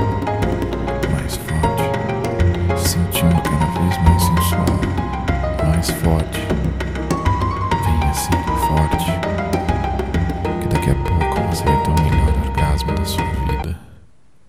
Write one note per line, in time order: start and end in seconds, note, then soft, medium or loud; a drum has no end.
0.00 0.39 G#2 loud
0.00 0.16 G3 medium
0.00 0.17 G#3 soft
0.00 0.17 D#4 medium
0.00 0.25 A#4 medium
0.00 0.25 A#5 medium
0.00 low bongo medium
0.12 low bongo medium
0.12 high conga soft
0.22 low bongo medium
0.27 0.41 G#4 medium
0.27 0.42 D#5 medium
0.27 0.41 F5 medium
0.27 0.42 G#5 medium
0.27 high conga soft
0.27 high timbale medium
0.42 1.12 A#1 medium
0.42 0.85 F4 soft
0.42 0.85 G#4 soft
0.42 0.85 C5 soft
0.42 0.85 F5 medium
0.42 low bongo medium
0.42 high conga medium
0.42 high timbale medium
0.42 low timbale medium
0.42 claves medium
0.52 low bongo loud
0.57 high conga soft
0.62 low bongo medium
0.71 1.90 C#3 medium
0.71 1.90 G#3 medium
0.71 1.90 C4 medium
0.71 high bongo medium
0.71 high conga soft
0.87 1.02 G#4 medium
0.87 1.02 C#5 medium
0.87 1.02 F5 medium
0.87 1.02 G#5 medium
0.87 high bongo soft
0.87 high conga soft
0.87 high timbale medium
1.03 high bongo medium
1.03 high conga medium
1.03 high timbale loud
1.03 claves medium
1.17 1.60 A#2 medium
1.17 high bongo soft
1.17 high conga soft
1.17 high timbale medium
1.33 high bongo medium
1.33 high conga soft
1.48 high bongo soft
1.48 high conga soft
1.48 high timbale medium
1.48 claves medium
1.63 2.34 A#2 medium
1.63 1.78 A#4 medium
1.63 1.77 C#5 medium
1.63 1.77 F5 medium
1.63 1.78 A#5 loud
1.63 high bongo medium
1.63 low bongo medium
1.63 high conga medium
1.63 high timbale medium
1.63 low timbale medium
1.78 2.07 G#4 medium
1.78 2.07 C#5 medium
1.78 2.07 F5 medium
1.78 2.07 G#5 medium
1.78 high conga medium
1.93 3.12 C3 medium
1.93 2.67 C#3 medium
1.93 2.68 G#3 medium
1.93 high bongo medium
1.93 high conga soft
1.93 high timbale medium
1.93 claves medium
2.09 2.24 G4 medium
2.09 2.24 G5 medium
2.09 high bongo soft
2.09 high conga soft
2.09 high timbale medium
2.24 2.67 F4 medium
2.24 2.67 A#4 medium
2.24 2.67 C#5 medium
2.24 2.67 F5 medium
2.24 high bongo medium
2.24 high conga medium
2.39 2.82 F2 loud
2.39 high conga soft
2.39 low conga medium
2.39 high timbale medium
2.39 claves medium
2.55 high bongo medium
2.55 high conga soft
2.69 2.83 C#3 soft
2.69 2.83 G#3 soft
2.69 2.84 C4 medium
2.69 2.79 G#4 medium
2.69 2.79 C#5 medium
2.69 2.79 F5 medium
2.69 2.79 G#5 loud
2.69 high bongo soft
2.69 high conga soft
2.69 high timbale medium
2.85 3.55 A#1 medium
2.85 high bongo medium
2.85 low bongo medium
2.85 high conga medium
2.85 high timbale medium
2.85 claves medium
3.00 high bongo soft
3.00 high conga soft
3.15 3.58 C#3 medium
3.15 3.59 G#3 medium
3.15 3.59 C4 medium
3.15 3.25 C#5 medium
3.15 high bongo medium
3.15 high conga soft
3.26 3.36 F5 medium
3.30 high bongo soft
3.30 high conga soft
3.30 high timbale medium
3.35 3.45 G#5 loud
3.45 3.60 C6 medium
3.45 high bongo medium
3.45 high conga loud
3.45 high timbale medium
3.45 claves medium
3.60 4.03 F2 medium
3.60 3.76 A#5 medium
3.60 high bongo soft
3.60 high conga soft
3.60 high timbale medium
3.75 3.90 C#3 soft
3.75 3.90 G#3 soft
3.75 3.90 C4 medium
3.75 3.91 G#5 medium
3.75 high bongo medium
3.75 high conga soft
3.91 4.06 G5 medium
3.91 high bongo soft
3.91 high conga soft
3.91 high timbale medium
3.91 claves medium
4.06 4.77 F2 medium
4.06 4.21 A#5 medium
4.06 high bongo medium
4.06 low bongo medium
4.06 high conga medium
4.06 high timbale medium
4.06 low timbale medium
4.21 4.36 B5 loud
4.21 high conga medium
4.37 4.52 C6 loud
4.37 high bongo medium
4.37 high conga soft
4.37 high timbale medium
4.37 claves medium
4.51 4.95 G3 medium
4.51 4.95 G#3 soft
4.51 4.96 D#4 medium
4.51 4.61 F5 loud
4.51 high bongo soft
4.51 high conga soft
4.51 high timbale medium
4.67 high bongo medium
4.67 high conga loud
4.82 5.25 C2 medium
4.82 high conga soft
4.82 low conga medium
4.82 high timbale medium
4.82 claves medium
4.98 5.13 G#5 medium
4.98 high bongo medium
4.98 high conga soft
4.98 low conga medium
5.13 5.28 G5 medium
5.13 high bongo soft
5.13 high conga soft
5.13 high timbale medium
5.28 5.99 C2 medium
5.28 5.43 F5 medium
5.28 high bongo medium
5.28 low bongo medium
5.28 high conga medium
5.28 high timbale medium
5.28 claves medium
5.43 5.58 D#5 medium
5.43 high bongo soft
5.43 high conga soft
5.58 6.03 D#3 medium
5.58 6.02 E3 medium
5.58 6.02 A#3 medium
5.58 6.46 E5 loud
5.58 high bongo medium
5.58 high conga soft
5.74 high bongo soft
5.74 high conga soft
5.74 high timbale medium
5.88 high bongo medium
5.88 high conga loud
5.88 high timbale loud
5.88 claves medium
6.04 6.46 G2 medium
6.04 high bongo soft
6.04 high conga soft
6.04 high timbale medium
6.19 high bongo medium
6.19 high conga soft
6.34 6.48 E3 soft
6.34 6.48 A#3 soft
6.34 6.48 D#4 medium
6.34 high bongo soft
6.34 high conga soft
6.34 high timbale medium
6.34 claves medium
6.49 7.20 C2 medium
6.49 high bongo medium
6.49 low bongo medium
6.49 high conga medium
6.49 high timbale medium
6.49 low timbale medium
6.64 high conga medium
6.80 high bongo medium
6.80 high conga soft
6.80 high timbale medium
6.80 claves medium
6.95 8.12 E3 medium
6.95 8.13 A#3 medium
6.95 8.13 D#4 medium
6.95 high bongo soft
6.95 high conga soft
6.95 high timbale medium
7.11 7.25 C#6 medium
7.11 high bongo medium
7.11 high conga loud
7.25 7.68 G2 medium
7.25 7.40 B5 loud
7.25 high conga soft
7.25 low conga medium
7.25 high timbale loud
7.25 claves medium
7.40 7.51 C6 loud
7.40 high bongo medium
7.40 high conga soft
7.40 low conga medium
7.51 7.61 C#6 loud
7.57 high bongo soft
7.57 high conga soft
7.57 high timbale soft
7.61 7.71 C6 medium
7.71 8.42 C2 medium
7.71 7.86 A#5 medium
7.71 high bongo medium
7.71 low bongo medium
7.71 high conga medium
7.71 high timbale loud
7.71 claves medium
7.86 8.01 G#5 loud
7.86 high bongo soft
7.86 high conga soft
8.01 8.16 G5 loud
8.01 high bongo medium
8.01 high conga soft
8.17 8.32 G#5 loud
8.17 high bongo soft
8.17 high conga soft
8.17 high timbale medium
8.32 8.47 A#5 medium
8.32 high bongo medium
8.32 high conga loud
8.32 high timbale medium
8.32 claves medium
8.47 8.89 E2 medium
8.47 8.90 E3 medium
8.47 8.90 A#3 medium
8.47 8.91 D#4 medium
8.47 8.62 B5 loud
8.47 high bongo soft
8.47 high conga soft
8.47 high timbale medium
8.62 8.77 A#5 loud
8.62 high bongo medium
8.62 high conga soft
8.77 8.92 G#5 medium
8.77 high bongo soft
8.77 high conga soft
8.77 high timbale medium
8.77 claves medium
8.92 9.63 F2 medium
8.92 9.08 G5 medium
8.92 high bongo medium
8.92 low bongo medium
8.92 high conga medium
8.92 high timbale medium
9.08 9.23 E5 medium
9.08 high conga medium
9.23 9.66 G3 medium
9.23 9.67 G#3 medium
9.23 9.67 D#4 medium
9.23 9.38 D#5 medium
9.23 high bongo medium
9.23 high conga soft
9.23 high timbale loud
9.23 claves medium
9.38 9.53 F5 medium
9.38 high bongo soft
9.38 high conga soft
9.38 high timbale medium
9.53 9.68 G5 medium
9.53 high bongo medium
9.53 high conga loud
9.68 10.11 C2 medium
9.68 9.82 G3 soft
9.68 9.82 G#3 soft
9.68 9.82 D#4 medium
9.68 9.84 G#5 loud
9.68 high conga soft
9.68 low conga medium
9.68 high timbale medium
9.68 claves medium
9.84 10.71 G5 loud
9.84 high bongo medium
9.84 high conga soft
9.99 high bongo loud
9.99 high conga soft
9.99 high timbale medium
10.14 10.85 F2 medium
10.14 low bongo medium
10.14 high conga medium
10.14 high timbale medium
10.14 claves medium
10.30 low bongo medium
10.30 high conga soft
10.44 11.62 F3 medium
10.44 11.62 G#3 medium
10.44 11.63 D#4 medium
10.44 cowbell loud
10.44 high conga soft
10.44 low agogo medium
10.61 high conga soft
10.75 cowbell medium
10.75 high conga loud
10.75 low agogo loud
10.75 claves medium
10.90 11.33 C2 medium
10.90 high conga soft
11.05 cowbell medium
11.05 high conga soft
11.05 low agogo medium
11.21 11.36 G4 medium
11.21 11.36 G5 loud
11.21 high conga soft
11.21 low agogo medium
11.21 claves medium
11.36 12.07 F2 medium
11.36 11.65 G#4 medium
11.36 11.65 D#5 medium
11.36 11.65 F5 medium
11.36 11.64 G#5 medium
11.36 cowbell medium
11.36 high conga medium
11.36 low timbale medium
11.36 low agogo medium
11.52 cowbell medium
11.52 high conga medium
11.66 12.10 G3 medium
11.66 12.10 G#3 medium
11.66 12.10 D#4 medium
11.66 11.82 A#4 medium
11.66 11.81 A#5 loud
11.66 cowbell loud
11.66 high conga soft
11.66 low agogo loud
11.66 claves medium
11.82 high conga soft
11.97 cowbell medium
11.97 high conga loud
11.97 low agogo medium
12.12 12.54 C2 loud
12.12 cowbell medium
12.12 high conga soft
12.12 low conga medium
12.12 low agogo loud
12.12 claves medium
12.27 cowbell medium
12.27 high conga soft
12.43 high conga soft
12.58 13.28 F2 medium
12.58 cowbell medium
12.58 high conga medium
12.58 low agogo loud
12.58 claves medium
12.73 high conga soft
12.88 13.31 G3 medium
12.88 13.31 G#3 medium
12.88 13.32 D#4 medium
12.88 cowbell medium
12.88 high conga soft
12.88 low agogo medium
13.03 high conga soft
13.18 cowbell medium
13.18 high conga loud
13.18 low agogo loud
13.18 claves medium
13.34 13.62 C2 medium
13.34 high conga soft
13.49 cowbell medium
13.49 high conga soft
13.49 low agogo medium
13.59 13.62 G5 medium